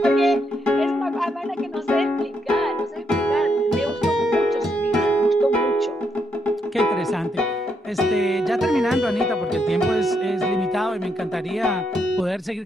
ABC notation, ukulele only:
X:1
M:4/4
L:1/16
Q:"Swing 16ths" 1/4=98
K:Elyd
V:1 name="Ukulele"
[CFGc]2 [CG] [CG] [CFGc]3 [CG] [CG] [CG] [CG] [CG] [CFGc]2 [EG] [EG] | [EFGB]2 [EG] [EG] [EFGB]3 [EG] [EG] [EG] [EG] [EG] [EFG]2 [EG]2 | [EFGB]2 [EG] [EG] [EFGB]3 [EG] [EG] [EG] [EG] [EG] [EFGB]2 [EG] [EG] | [FBdf]2 [Fd] [Fd] [FBdf]3 [Fd] [Fd] [Fd] [Fd] [Fd] [FBdf]2 [Fd] [Fd] |
[FBdf]2 [Fd] [Fd] [FBdf]3 [Fd] [Fd] [Fd] [Fd] [Fd] [FBdf]2 [Fd]2 |]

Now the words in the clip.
Porque... es una banda que no sé explicar, no sé explicar. Me gustó mucho su vibra, me gustó mucho. Qué interesante. Este, ya terminando, Anita, porque el tiempo es, es limitado y me encantaría poder seguir